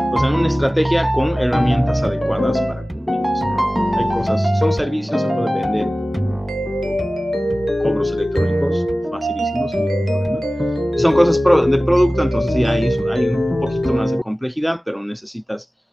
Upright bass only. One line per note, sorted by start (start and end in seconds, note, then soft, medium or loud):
0.00 0.11 D2 medium
0.17 0.65 C#2 loud
0.68 1.48 C2 medium
1.52 2.01 C2 loud
2.04 2.84 A1 loud
2.90 3.37 D2 loud
3.41 4.21 G1 loud
4.26 4.74 G2 loud
4.77 5.57 A2 loud
5.63 6.11 D2 loud
6.14 6.94 G1 loud
6.99 7.47 D2 medium
7.50 8.30 A#1 medium
8.36 8.84 F2 loud
8.88 9.68 D#2 medium
9.74 10.21 G2 medium
10.25 11.05 D2 medium
11.11 11.59 C#2 loud
11.62 12.42 C2 medium
12.47 12.95 C2 medium
12.98 13.79 A1 medium
13.84 14.22 D2 loud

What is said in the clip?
o sea, una estrategia con herramientas adecuadas para cumplir eso, ¿no? Hay cosas, si son servicios, se puede vender por cobros electrónicos, facilísimo, sin ningún problema. Son cosas de producto, entonces sí hay, un poquito más de complejidad, pero necesitas